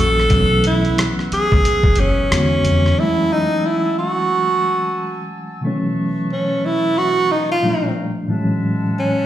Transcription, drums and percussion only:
0.20 cross-stick soft
0.30 kick medium
0.30 closed hi-hat medium
0.64 closed hi-hat medium
0.85 closed hi-hat soft
0.98 cross-stick loud
0.98 closed hi-hat medium
1.19 cross-stick soft
1.32 closed hi-hat medium
1.52 kick loud
1.65 closed hi-hat medium
1.83 kick medium
1.96 closed hi-hat medium
2.32 cross-stick loud
2.32 closed hi-hat medium
2.65 closed hi-hat medium
2.86 cross-stick soft

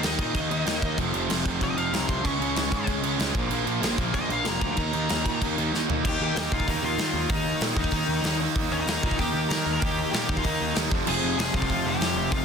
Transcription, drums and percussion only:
0.03 snare loud
0.03 crash medium
0.19 kick medium
0.19 crash medium
0.35 kick medium
0.35 crash medium
0.51 crash medium
0.67 snare loud
0.67 crash medium
0.82 kick medium
0.82 crash medium
0.98 kick medium
0.98 crash medium
1.14 crash medium
1.30 snare loud
1.30 crash medium
1.46 kick medium
1.46 crash medium
1.61 kick medium
1.61 crash medium
1.78 crash medium
1.94 snare loud
1.94 crash medium
2.09 kick loud
2.09 crash medium
2.25 kick medium
2.25 crash medium
2.42 crash medium
2.56 snare loud
2.56 crash medium
2.72 kick medium
2.72 crash medium
2.87 kick medium
2.87 crash medium
3.03 crash medium
3.20 snare loud
3.20 crash medium
3.35 kick loud
3.35 crash medium
3.51 crash medium
3.67 crash medium
3.83 snare loud
3.83 crash medium
3.98 kick loud
3.98 crash medium
4.14 kick medium
4.14 crash medium
4.30 crash medium
4.45 snare loud
4.45 crash medium
4.61 kick medium
4.61 crash medium
4.77 kick medium
4.77 crash medium
4.93 crash medium
5.09 snare loud
5.09 crash medium
5.26 kick medium
5.26 crash medium
5.42 kick medium
5.42 crash medium
5.58 crash medium
5.75 snare medium
5.90 floor tom loud
6.05 kick loud
6.05 crash loud
6.36 snare loud
6.36 open hi-hat medium
6.52 kick loud
6.60 kick medium
6.68 kick medium
6.68 open hi-hat medium
6.98 snare loud
6.98 open hi-hat medium
7.30 kick loud
7.30 open hi-hat medium
7.61 snare loud
7.61 open hi-hat medium
7.76 kick loud
7.84 kick loud
7.91 kick medium
7.91 open hi-hat medium
8.24 snare loud
8.24 open hi-hat medium
8.56 kick loud
8.56 open hi-hat medium
8.88 snare loud
8.88 open hi-hat medium
9.03 kick loud
9.11 kick loud
9.19 kick medium
9.19 open hi-hat medium
9.50 snare loud
9.50 open hi-hat medium
9.82 kick loud
9.82 open hi-hat medium
10.13 snare loud
10.13 open hi-hat medium
10.29 kick loud
10.37 kick medium
10.44 kick loud
10.44 open hi-hat medium
10.75 snare loud
10.75 open hi-hat medium
10.91 kick loud
11.07 crash loud
11.39 snare loud
11.39 open hi-hat medium
11.54 kick loud
11.62 kick loud
11.70 kick medium
11.70 open hi-hat medium
12.01 snare loud
12.01 open hi-hat medium
12.32 kick loud
12.32 open hi-hat medium

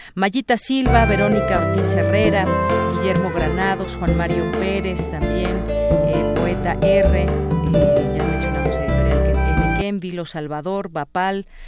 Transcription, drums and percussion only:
0.86 high bongo medium
0.86 high conga soft
1.09 high bongo soft
1.09 high conga soft
1.32 high bongo medium
1.32 high conga soft
1.55 high conga soft
1.78 high bongo medium
1.78 high conga soft
2.01 high bongo soft
2.01 high conga soft
2.23 high bongo soft
2.23 low bongo medium
2.23 high conga medium
2.47 high bongo soft
2.70 high bongo medium
2.70 high conga soft
2.92 high bongo soft
2.92 high conga soft
3.15 high bongo medium
3.15 high conga medium
3.38 high conga soft
3.61 high bongo medium
3.61 high conga soft
3.84 high bongo soft
3.84 high conga soft
4.07 high bongo soft
4.07 low bongo medium
4.07 high conga medium
4.30 high bongo soft
4.30 high conga medium
4.53 high bongo medium
4.53 high conga soft
4.76 high bongo soft
4.76 high conga soft
4.99 high bongo medium
4.99 high conga soft
5.22 high conga soft
5.45 high bongo medium
5.45 high conga soft
5.68 high bongo soft
5.68 high conga soft
5.90 high bongo soft
5.90 low bongo medium
5.90 high conga medium
6.14 high bongo soft
6.36 high bongo medium
6.36 high conga soft
6.59 high bongo soft
6.59 high conga soft
6.82 high bongo medium
6.82 high conga medium
7.05 high conga soft
7.28 high bongo medium
7.28 high conga soft
7.51 high bongo soft
7.51 high conga medium
7.66 high conga medium
7.74 high bongo soft
7.74 low bongo medium
7.82 low conga medium
7.96 high bongo soft
7.96 low conga medium
8.20 high bongo medium
8.20 high conga soft
8.43 high bongo soft
8.43 high conga soft
8.65 high bongo medium
8.65 high conga medium
8.89 high conga soft
9.11 high bongo medium
9.11 high conga soft
9.34 high bongo soft
9.34 high conga soft
9.57 high bongo soft
9.57 low bongo medium
9.57 high conga medium

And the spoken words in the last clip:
Mayita Silva, Verónica Ortiz Herrera, Guillermo Granados, Juan Mario Pérez también, eh, Poeta R, eh, ya mencionamos editorial Enequén, Vilo Salvador, Bapal,